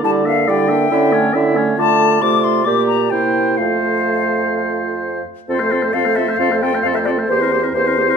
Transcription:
0.02 0.43 D3 medium
0.02 0.27 G3 soft
0.02 0.26 E4 medium
0.02 0.27 D5 medium
0.02 0.10 A5 medium
0.25 0.50 A#3 soft
0.25 0.49 D4 soft
0.25 0.49 E5 medium
0.25 0.51 F5 medium
0.47 0.86 D3 medium
0.47 0.72 G3 medium
0.47 0.70 E4 soft
0.47 0.70 D5 medium
0.47 1.58 G5 medium
0.68 0.91 A#3 medium
0.68 0.91 D4 medium
0.68 0.91 E5 medium
0.91 1.30 D3 medium
0.91 1.14 C#4 medium
0.91 1.15 E4 medium
0.91 1.14 E5 medium
1.12 1.35 A3 medium
1.12 1.36 C#4 medium
1.12 1.35 C#5 medium
1.33 1.74 D3 medium
1.33 1.57 C#4 medium
1.33 1.58 E4 medium
1.33 1.58 E5 medium
1.55 1.77 A3 medium
1.55 1.77 C#4 medium
1.55 1.78 C#5 soft
1.78 2.20 D3 medium
1.78 2.19 A3 medium
1.78 2.19 F4 medium
1.78 2.19 D5 medium
1.78 2.23 A5 medium
2.21 2.68 C3 medium
2.21 2.65 A3 medium
2.21 2.66 F4 medium
2.21 2.65 D5 medium
2.21 2.45 D6 medium
2.44 2.66 C6 medium
2.65 3.11 A#2 medium
2.65 3.10 A#3 medium
2.65 3.14 G4 medium
2.65 3.10 D5 medium
2.65 2.87 D6 medium
2.88 3.12 A#5 medium
3.10 3.58 C3 medium
3.10 3.60 A#3 soft
3.10 3.59 E4 soft
3.10 3.57 C5 soft
3.10 3.59 G5 medium
3.57 5.23 F2 soft
3.57 5.25 A3 soft
3.57 5.23 F4 soft
3.57 5.21 C5 soft
3.57 5.25 F5 medium
5.48 5.89 F2 medium
5.48 5.62 C4 soft
5.48 5.62 F4 soft
5.48 5.61 A4 soft
5.48 5.95 C5 medium
5.59 5.74 A3 soft
5.59 5.73 A4 soft
5.59 5.73 C5 soft
5.71 5.85 C4 soft
5.71 5.85 F4 soft
5.71 5.84 A4 soft
5.83 5.94 A3 soft
5.83 5.94 A4 soft
5.83 5.92 C5 soft
5.93 6.34 F2 medium
5.93 6.07 C4 soft
5.93 6.08 F4 soft
5.93 6.07 A4 soft
5.93 6.17 F5 medium
6.05 6.18 A3 soft
6.05 6.20 A4 soft
6.05 6.17 C5 soft
6.15 6.29 C4 soft
6.15 6.30 F4 soft
6.15 6.30 A4 soft
6.15 6.38 E5 medium
6.27 6.38 A3 soft
6.27 6.39 A4 soft
6.27 6.40 C5 soft
6.37 6.79 F2 medium
6.37 6.52 C4 soft
6.37 6.53 F4 soft
6.37 6.54 A4 soft
6.37 6.60 F5 medium
6.50 6.64 A3 soft
6.50 6.64 A4 soft
6.50 6.64 C5 soft
6.60 6.74 C4 soft
6.60 6.76 F4 soft
6.60 6.76 A4 soft
6.60 6.81 G5 medium
6.73 6.84 A3 soft
6.73 6.84 A4 soft
6.73 6.84 C5 soft
6.82 7.23 F2 medium
6.82 6.97 C4 soft
6.82 6.97 A4 soft
6.82 6.87 F5 medium
6.86 6.98 F4 soft
6.93 7.09 A3 soft
6.93 7.10 A4 soft
6.93 7.07 C5 soft
6.93 6.99 E5 medium
7.04 7.19 C4 soft
7.04 7.20 F4 soft
7.04 7.20 A4 soft
7.04 7.10 D5 medium
7.18 7.29 A3 soft
7.18 7.29 A4 soft
7.18 7.29 C5 soft
7.26 7.68 E2 medium
7.26 7.42 A#3 soft
7.26 7.72 C5 medium
7.26 7.43 C5 soft
7.31 7.43 G4 soft
7.41 7.54 C4 soft
7.41 7.53 E4 soft
7.41 7.53 A#4 soft
7.52 7.65 A#3 soft
7.52 7.64 G4 soft
7.52 7.64 C5 soft
7.63 7.74 C4 soft
7.63 7.74 E4 soft
7.63 7.74 A#4 soft
7.72 8.14 E2 medium
7.72 7.88 A#3 soft
7.72 7.87 G4 soft
7.72 8.16 C5 medium
7.72 7.88 C5 soft
7.85 7.99 C4 soft
7.85 7.98 E4 soft
7.85 8.00 A#4 soft
7.97 8.10 A#3 soft
7.97 8.10 G4 soft
7.97 8.11 C5 soft
8.08 8.16 C4 soft
8.08 8.16 E4 soft
8.08 8.16 A#4 soft

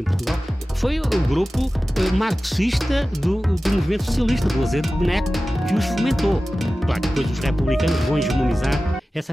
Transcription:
0.06 0.17 F#2 medium
0.06 kick soft
0.11 kick medium
0.13 kick medium
0.19 closed hi-hat medium
0.23 snare loud
0.23 closed hi-hat medium
0.27 0.38 A#1 medium
0.27 kick loud
0.27 closed hi-hat medium
0.34 closed hi-hat soft
0.48 kick loud
0.61 closed hi-hat medium
0.69 1.00 E1 loud
0.69 closed hi-hat soft
0.83 kick loud
1.04 1.26 B1 medium
1.04 kick loud
1.04 closed hi-hat medium
1.12 snare loud
1.25 1.32 G#1 medium
1.25 kick loud
1.46 closed hi-hat medium
1.50 closed hi-hat soft
1.54 1.73 E1 medium
1.54 kick loud
1.54 closed hi-hat soft
1.57 closed hi-hat soft
1.61 closed hi-hat soft
1.64 closed hi-hat soft
1.67 closed hi-hat soft
1.69 closed hi-hat soft
1.71 closed hi-hat soft
1.73 2.06 E1 medium
1.73 kick loud
1.73 closed hi-hat soft
1.82 kick medium
1.88 kick medium
1.88 closed hi-hat medium
1.96 kick loud
1.96 snare medium
1.96 closed hi-hat medium
1.99 snare medium
2.03 snare medium
2.06 2.16 B1 medium
2.06 snare loud
2.30 kick loud
2.30 closed hi-hat medium
2.38 closed hi-hat soft
2.52 kick loud
2.73 2.95 B1 medium
2.73 kick loud
2.73 closed hi-hat medium
2.81 snare loud
2.81 closed hi-hat soft
2.94 3.01 G#1 medium
3.02 kick loud
3.15 closed hi-hat medium
3.23 kick loud
3.23 closed hi-hat soft
3.44 3.55 E2 medium
3.44 kick loud
3.57 closed hi-hat soft
3.63 3.76 G#1 medium
3.63 snare loud
3.63 closed hi-hat soft
3.65 closed hi-hat soft
3.70 closed hi-hat soft
3.72 closed hi-hat medium
3.78 kick loud
3.99 kick loud
3.99 closed hi-hat soft
4.05 kick soft
4.05 closed hi-hat soft
4.07 4.38 D#1 loud
4.07 7.46 F#3 medium
4.07 4.19 A#3 medium
4.07 kick medium
4.07 closed hi-hat soft
4.12 kick medium
4.12 closed hi-hat soft
4.14 kick medium
4.14 closed hi-hat medium
4.24 9.00 D#4 medium
4.29 4.41 D#3 medium
4.29 4.93 F5 loud
4.29 kick medium
4.29 struck metal medium
4.32 kick medium
4.35 kick medium
4.38 4.64 A#1 medium
4.38 kick medium
4.42 4.49 F3 medium
4.42 kick medium
4.42 closed hi-hat medium
4.44 kick medium
4.46 kick medium
4.48 4.62 F#3 medium
4.48 kick loud
4.48 snare loud
4.48 closed hi-hat soft
4.63 4.70 F#1 medium
4.63 4.67 A#3 medium
4.63 7.45 F4 medium
4.63 kick loud
4.71 4.82 D#3 medium
4.78 7.45 C#5 loud
4.84 4.92 F3 medium
4.84 kick loud
4.84 closed hi-hat medium
4.84 struck metal medium
4.88 5.11 D#1 medium
4.88 5.27 A#5 loud
4.88 closed hi-hat soft
4.92 4.99 D#3 loud
5.05 5.09 F3 medium
5.05 kick loud
5.13 5.44 D#1 medium
5.26 5.30 F#3 loud
5.26 5.54 G#5 loud
5.26 closed hi-hat medium
5.34 5.45 A#3 medium
5.34 kick loud
5.34 snare loud
5.34 closed hi-hat soft
5.47 5.54 A#1 medium
5.47 struck metal soft
5.55 5.68 D#3 medium
5.55 5.75 F#5 medium
5.55 kick loud
5.59 kick medium
5.62 kick medium
5.65 5.75 F3 medium
5.65 kick medium
5.65 closed hi-hat medium
5.76 5.89 F#3 medium
5.76 6.57 F5 medium
5.76 kick loud
5.83 closed hi-hat soft
5.90 5.94 A#3 medium
5.98 6.09 D#3 medium
5.98 struck metal medium
6.11 6.33 A#1 medium
6.11 6.18 F3 medium
6.11 kick loud
6.11 closed hi-hat medium
6.19 6.25 D#3 loud
6.19 snare loud
6.19 closed hi-hat soft
6.32 6.39 F#1 loud
6.32 6.36 F3 medium
6.32 kick loud
6.46 closed hi-hat medium
6.53 6.57 F#3 loud
6.53 kick medium
6.58 6.72 A#3 medium
6.58 kick medium
6.58 closed hi-hat soft
6.58 struck metal medium
6.61 kick medium
6.65 kick medium
6.68 kick loud
6.82 6.93 D#2 medium
6.82 6.95 D#3 medium
6.82 kick loud
6.95 7.02 F3 medium
6.95 closed hi-hat medium
7.03 7.14 G#1 medium
7.03 7.16 F#3 medium
7.03 kick loud
7.03 snare loud
7.03 closed hi-hat soft
7.16 7.20 A#3 medium
7.16 struck metal medium
7.24 7.35 D#3 medium
7.24 kick loud
7.37 7.45 F3 medium
7.37 closed hi-hat medium
7.45 7.76 G#1 loud
7.45 7.52 D#3 loud
7.45 9.00 G#3 medium
7.45 closed hi-hat soft
7.59 7.63 F#3 medium
7.59 kick loud
7.67 9.00 C5 medium
7.67 8.32 D#5 loud
7.80 8.02 D#2 medium
7.80 7.84 G#3 loud
7.80 kick loud
7.80 struck metal medium
7.88 7.99 C4 medium
7.88 9.00 F#4 medium
7.88 snare loud
7.88 closed hi-hat soft
7.91 snare medium
7.94 snare medium
7.98 8.08 C2 medium
7.98 kick loud
7.98 snare medium
8.01 snare soft
8.03 snare soft
8.05 snare soft
8.07 8.21 D#3 medium
8.07 snare soft
8.22 8.29 F#3 medium
8.22 closed hi-hat medium
8.30 8.49 G#1 medium
8.30 8.42 G#3 medium
8.30 8.53 F#5 loud
8.30 kick loud
8.30 closed hi-hat soft
8.30 struck metal medium
8.43 8.47 C4 medium
8.51 8.82 G#1 medium
8.51 8.62 D#3 medium
8.51 8.74 D#5 loud
8.51 kick medium
8.64 8.72 F#3 medium
8.64 closed hi-hat medium
8.72 8.79 D#3 loud
8.72 8.93 F5 loud
8.72 kick loud
8.72 snare loud
8.72 closed hi-hat soft
8.85 8.92 D#2 medium
8.85 8.90 F#3 medium
8.93 9.00 F#5 loud

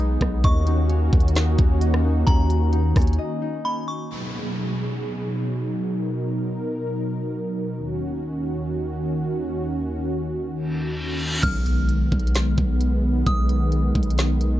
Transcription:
0.00 0.17 B1 loud
0.00 0.40 G#3 medium
0.00 0.40 B3 medium
0.00 0.40 D#4 loud
0.00 0.67 D#4 medium
0.00 2.02 G#4 medium
0.00 0.44 D#5 medium
0.00 0.40 D#6 loud
0.21 0.43 B1 loud
0.21 kick medium
0.21 cross-stick medium
0.44 1.10 D#2 loud
0.44 4.07 D#3 medium
0.44 4.07 A#3 medium
0.44 4.07 C#4 medium
0.44 4.07 F#4 medium
0.44 1.81 D#5 loud
0.44 0.87 C#6 loud
0.44 kick loud
0.44 closed hi-hat medium
0.67 1.36 D#4 medium
0.67 closed hi-hat medium
0.90 1.58 C#4 medium
0.90 closed hi-hat medium
1.13 1.57 D#2 loud
1.13 kick loud
1.13 closed hi-hat soft
1.20 closed hi-hat medium
1.28 closed hi-hat medium
1.36 2.04 D#4 medium
1.36 snare loud
1.36 closed hi-hat medium
1.58 2.25 D#2 loud
1.58 2.27 C#4 medium
1.58 kick loud
1.58 closed hi-hat medium
1.81 3.18 D#5 medium
1.81 closed hi-hat medium
1.94 cross-stick loud
2.04 2.72 D#4 medium
2.27 2.93 D#2 loud
2.27 2.95 C#4 loud
2.27 3.60 A#5 loud
2.27 kick loud
2.27 closed hi-hat medium
2.50 closed hi-hat medium
2.73 3.41 D#4 medium
2.73 closed hi-hat medium
2.96 3.18 D#2 loud
2.96 3.64 C#4 medium
2.96 kick loud
2.96 cross-stick medium
2.96 closed hi-hat medium
2.96 open hi-hat medium
3.02 closed hi-hat medium
3.07 closed hi-hat medium
3.13 closed hi-hat medium
3.18 4.97 D#5 loud
3.42 6.12 D#4 medium
3.65 6.54 C#4 medium
3.65 3.87 B5 medium
3.88 4.09 C#6 medium
4.10 7.73 B2 medium
4.10 7.73 F#3 medium
4.10 7.73 D#4 medium
4.10 5.92 G#4 medium
4.10 downlifter medium
5.94 7.75 A#4 medium
7.77 11.40 D#2 medium
7.77 11.40 D#3 medium
7.77 11.40 C#4 medium
7.77 11.40 F#4 medium
10.52 reverse cymbal medium
11.43 12.09 B1 loud
11.43 14.60 D#3 medium
11.43 14.60 G#3 medium
11.43 14.60 B3 loud
11.43 11.86 F6 loud
11.43 kick loud
11.43 closed hi-hat medium
11.43 crash medium
11.43 impact medium
11.66 closed hi-hat medium
11.89 closed hi-hat medium
12.12 12.56 B1 loud
12.12 kick medium
12.12 closed hi-hat soft
12.20 closed hi-hat medium
12.27 closed hi-hat medium
12.35 snare loud
12.35 closed hi-hat medium
12.58 13.24 B1 loud
12.58 kick loud
12.58 closed hi-hat medium
12.81 closed hi-hat medium
13.26 13.92 B1 loud
13.26 14.60 D#6 medium
13.26 kick loud
13.26 closed hi-hat medium
13.49 closed hi-hat medium
13.72 closed hi-hat medium
13.95 14.60 B1 loud
13.95 kick medium
13.95 closed hi-hat soft
14.03 closed hi-hat medium
14.10 closed hi-hat medium
14.18 snare loud
14.18 closed hi-hat medium
14.41 closed hi-hat medium

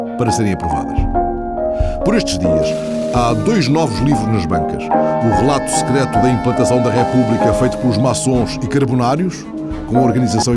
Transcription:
0.00 2.40 A#2 soft
0.00 1.11 A#4 soft
0.00 1.11 C#5 soft
0.00 0.30 F5 medium
0.28 1.96 F3 soft
0.28 0.61 G#5 medium
0.63 0.71 G#5 soft
0.71 1.99 C#4 soft
0.71 1.11 G5 medium
1.15 2.40 F4 soft
1.15 1.55 F5 medium
1.57 1.97 D#5 medium
2.01 2.42 C#4 soft
2.01 2.45 C#5 medium
2.44 4.90 D#2 soft
2.44 4.08 G4 soft
2.44 4.08 A#4 soft
2.44 4.08 D#5 medium
2.87 4.49 A#2 soft
3.28 4.90 D#3 soft
3.70 4.90 A#3 soft
4.12 4.50 G5 medium
4.52 4.92 G3 soft
4.52 4.91 F5 medium
4.91 7.36 D#2 medium
4.91 6.12 C5 medium
4.91 6.12 D#5 medium
4.91 5.35 G5 medium
5.32 6.94 C3 soft
5.32 5.75 G#5 medium
5.73 7.36 D#3 soft
5.73 6.16 G5 medium
6.14 7.37 C4 soft
6.14 6.53 F5 medium
6.56 6.99 D#5 medium
6.97 7.39 G3 soft
6.97 7.41 G5 medium
7.40 9.91 G#2 soft
7.40 9.06 C5 medium
7.40 9.06 D#5 medium
7.40 9.05 G#5 medium
7.83 9.49 D#3 soft
8.25 9.92 C4 soft
8.67 9.92 G#4 soft
9.53 9.95 D#4 soft
9.95 10.43 A#2 soft
9.95 10.43 A#4 soft
9.95 10.43 C#5 soft
9.95 10.39 F5 medium
10.38 10.43 F3 soft
10.38 10.43 G#5 medium

